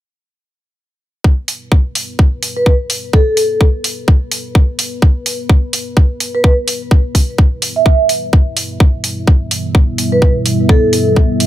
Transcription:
1.24 G3 B3 E4 B4, kick
1.48 open hi-hat
1.72 kick
1.95 open hi-hat
2.19 kick
2.43 open hi-hat
2.57 B4
2.66 kick
2.90 open hi-hat
3.13 A4, kick
3.37 open hi-hat
3.61 kick
3.84 open hi-hat
4.08 kick
4.32 open hi-hat
4.55 kick
4.79 open hi-hat
5.02 kick
5.26 open hi-hat
5.49 kick
5.73 open hi-hat
5.97 kick
6.20 open hi-hat
6.35 B4
6.44 kick
6.68 open hi-hat
6.91 kick
7.15 kick, open hi-hat
7.38 kick
7.62 open hi-hat
7.76 E5
7.86 kick
8.09 open hi-hat
8.33 kick
8.57 open hi-hat
8.80 E5, kick
9.04 open hi-hat
9.27 kick
9.51 open hi-hat
9.75 kick
9.98 open hi-hat
10.12 B4
10.22 kick
10.46 open hi-hat
10.69 A4, kick
10.93 open hi-hat
11.16 kick
11.40 open hi-hat

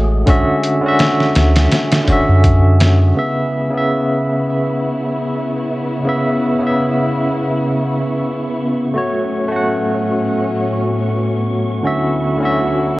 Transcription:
Already playing: A1 G#3 A3 F#4 G#4 F#5
0.26 D3 C#4 F#4 E5, kick, closed hi-hat
0.63 closed hi-hat
0.81 D3 C#4
0.86 F#4 E5
0.99 snare, closed hi-hat
1.20 snare
1.35 D2, snare, closed hi-hat
1.56 snare, closed hi-hat
1.71 snare, closed hi-hat
1.92 snare, closed hi-hat
2.04 D3 C#4, kick, closed hi-hat
2.10 F#4 E5
2.28 F#2
2.44 kick, closed hi-hat
2.80 snare, closed hi-hat
3.15 C#3 B3 E4 E5 C#6
3.70 C#3 B3
3.78 E5
6.05 C#3 B3
6.09 E5
6.59 C#3 B3
6.67 E5
8.94 A2 F#3 A3 C#4 F#4
8.98 C#5
9.48 A3 F#4
9.56 F#5
11.83 D2 D3 F#3 C#4 E4 F#4
11.87 E5
12.37 D3 C#4
12.42 F#4 E5

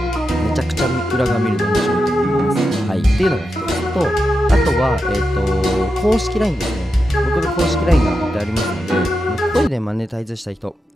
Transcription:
Already playing: B1 F4
0.13 D#4, ride
0.28 D#2 F3 B3 D#4, kick, ride
0.61 ride
0.77 F2 F4, kick, snare, hi-hat pedal, ride
1.10 F#4, ride
1.26 G#2, kick, ride
1.59 G#4, ride
1.74 B2 F#3 B3 D#4, kick, snare, hi-hat pedal, ride
2.07 ride
2.23 C#3, high tom
2.39 high tom
2.55 F3 B3 D#4, snare
2.71 G#2, snare, hi-hat pedal
3.04 kick, crash
3.20 F#2 F#4, kick
3.52 E4, ride
3.68 E2 F#4, kick, snare, hi-hat pedal, ride
4.01 G#4, ride
4.17 C#2, kick, ride
4.49 F#3 A#3 E4 G#4 A#4, kick, crash
4.65 D#2, hi-hat pedal
4.82 C#2
4.98 A#1, ride
5.02 F#4
5.14 C#2, kick, ride
5.47 ride
5.63 B1, kick, snare, hi-hat pedal, ride
5.96 ride
6.12 A#1, kick, ride
6.44 ride
6.60 B1, kick, snare, hi-hat pedal, ride
6.93 kick, ride
7.09 C#2, kick, ride
7.14 G#4
7.42 C#2 F4, ride
7.58 D#2 E3 A#3 D4, kick, snare, hi-hat pedal, ride
7.91 F3 B3 D#4, kick, crash
8.07 F2
8.40 ride
8.55 F#2 F4, kick, snare, hi-hat pedal, ride
8.88 F3 B3 D#4 F#4 G#4, ride
9.04 F2, kick, ride
9.38 G#4, ride
9.54 D#2, snare, hi-hat pedal

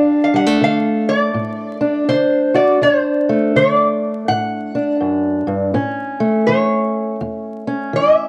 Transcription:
Already playing: D2 D4 F5
0.24 F5
0.34 G3 F#5
0.46 A3
0.61 D3 F5
1.09 D5
1.34 A2
1.81 D4
2.09 D3 C5
2.54 F#4 D5
2.81 D2 D4 C5
3.29 A3
3.56 D3 D5
4.28 A2 F#5
4.75 D4
5.00 F#2
5.47 G2
5.74 A2 C#4
6.20 A3
6.47 E3 C#5
7.21 E2
7.67 C#4
7.93 E3 E5

